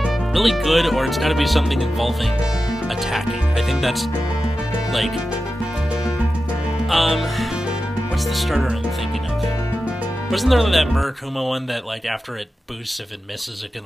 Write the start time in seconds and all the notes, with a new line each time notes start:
Already playing: A1
0.04 F3 F4 D5 F5, cowbell, high conga, low conga, low agogo, maracas
0.18 A3 F4 A4 D5, high conga, low conga, maracas
0.33 G1 A4, cowbell, high conga, low agogo, maracas
0.47 F3 F4 D5 F5, high conga, maracas
0.63 C#5, cowbell, high conga, low agogo, maracas
0.77 A#3 A#4 B4 D5, high conga, maracas
0.91 F3 F4 A#4 F5, cowbell, high conga, low agogo, maracas
1.05 D2 A#3 A4 A#4 D5, high bongo, high conga, high timbale, maracas
1.17 cowbell, high bongo
1.21 A#4, high conga, high timbale, low agogo, maracas
1.27 high bongo
1.35 A#3 A#4 D5, cowbell, low bongo, high conga, high timbale, maracas
1.45 low bongo
1.50 D2, cowbell, high conga, low timbale, low agogo, maracas
1.55 low bongo
1.64 F3 F4 F5, cowbell, low bongo, high conga, low timbale, low agogo, maracas
1.76 F3 F4 F5, low bongo
1.80 D3 F3 A3 D4, cowbell, low agogo, maracas
1.93 A3 A4 A5, high conga, low agogo, maracas
2.09 cowbell, high conga, maracas
2.23 A1 A3 D4 A4 D5 D6, low agogo, maracas
2.38 A3 E4 F4 A4, cowbell, high conga, low conga, low agogo, maracas
2.53 F4 F5 F6, high conga, low conga, maracas
2.67 G1 A3 A4 A5, cowbell, high conga, low agogo, maracas
2.81 F3 F4 F5, high conga, maracas
2.97 G3 A#3 D4 G4, cowbell, high conga, low agogo, maracas
3.11 G3 A#3 G4 A#4 A#5, high conga, maracas
3.26 F3 A#3 D4 F4, cowbell, high conga, low agogo, maracas
3.40 D2 D4 D5 D6, high conga, maracas
3.54 F3 A#3 D4 F4, cowbell, high conga, low agogo, maracas
3.70 F4 F5 F6, cowbell, high conga, maracas
3.84 D2 A#3 A#4 A#5, cowbell, high conga, low agogo, maracas
4.00 cowbell, high conga, low agogo, maracas
4.11 D3 F3 A3 D4 F4 F5, cowbell, low agogo, maracas
4.28 A3 A4 A5, high conga, low agogo, maracas
4.44 cowbell, high conga, maracas
4.55 A1 A3 D4 A4 D5 D6, high conga, low agogo, maracas
4.70 A3 E4 F4 A4, cowbell, high conga, low conga
4.74 low agogo, maracas
4.87 F4 F5 F6, high conga, low conga, maracas
5.02 G1 A3 A4 A5, cowbell, high conga, low timbale, low agogo, maracas
5.15 F3 F4 F5, high conga, maracas
5.30 G3 A#3 D4 G4, cowbell, high conga, low agogo, maracas
5.44 G3 A#3 G4 A#4 A#5, high conga, maracas
5.60 F3 A#3 D4 F4, cowbell, high conga, low agogo, maracas
5.74 D2 D4 D5 D6, high conga, maracas
5.88 F3 A#3 D4 F4, cowbell, high conga, low agogo, maracas
6.04 F4 F5 F6, cowbell, high conga, maracas
6.19 D2 A#3 A#4 A#5, cowbell, high conga, low agogo, maracas
6.34 cowbell, low conga, low agogo, maracas
6.48 D3 F3 A3 D4 F4 F5, cowbell, high conga, low agogo, maracas
6.64 A3 A4 A5, high conga, low agogo, maracas
6.79 cowbell, high conga, maracas
6.91 A1 A3 D4 A4 D5 D6, low agogo, maracas
7.05 A3 E4 F4 A4, cowbell, low agogo
7.09 high conga, low conga, maracas
7.22 F4 F5 F6, high conga, maracas
7.38 G1 A3 A4 A5, cowbell, high conga, low agogo, maracas
7.49 F3 F4 F5, high conga, maracas
7.64 G3 A#3 D4 G4, cowbell, high conga, low agogo, maracas
7.80 G3 A#3 G4 A#4 A#5, high conga, maracas
7.95 F3 A#3 D4 F4, cowbell, high conga, low agogo, maracas
8.11 D2 D4 D5 D6, high conga, maracas
8.23 F3 A#3 D4 F4, cowbell, high conga, low agogo, maracas
8.40 F4 F5 F6, cowbell, high conga, maracas
8.54 D2 A#3 A#4 A#5, cowbell, high conga, low timbale, low agogo, maracas
8.69 cowbell, high conga, low agogo, maracas
8.84 D3 F3 A3 D4 F4 F5, cowbell, high conga, low agogo, maracas
8.99 A3 A4 A5, high conga, low agogo, maracas
9.13 cowbell, high conga, maracas
9.27 A1 D4 D5 D6, high conga, low agogo, maracas
9.42 A3 E4 F4 A4, cowbell, high conga, low conga, low agogo, maracas
9.57 F4 F5 F6, high conga, maracas
9.72 G1 A3 A4 A5, cowbell, high conga, low agogo, maracas
9.86 F3 F4 F5, high conga, maracas
10.01 G3 A#3 D4 G4, cowbell, high conga, low agogo, maracas
10.16 A#3 A#4 A#5, high conga, maracas
10.30 cowbell, high conga, low agogo, maracas
10.46 D2 D3 F3 A#3 D4 D5 D6, high timbale, maracas
10.56 high timbale
10.61 cowbell, high conga, low agogo, maracas
10.65 low timbale
10.75 F4 F5 F6, cowbell, high bongo, high conga, high timbale, maracas
10.86 A#3 A#4, low timbale
10.90 D2 A#5, cowbell, low bongo, high conga, low agogo, maracas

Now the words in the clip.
really good or it's got to be something involving attacking. I think that's like, um, what's the starter I'm thinking of? Wasn't there that Murakumo one that like after it boosts, if it misses, it can